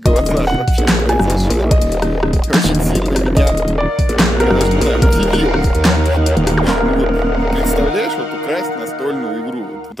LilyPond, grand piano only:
\new Staff \with { instrumentName = "Grand piano" } { \time 4/4 \key ees \minor \tempo 4 = 145 ees''4 ges''4. aes''4. | ees''1 | ees''4 d''4. bes'4. | bes'1 |
bes'1~ | bes'1 | }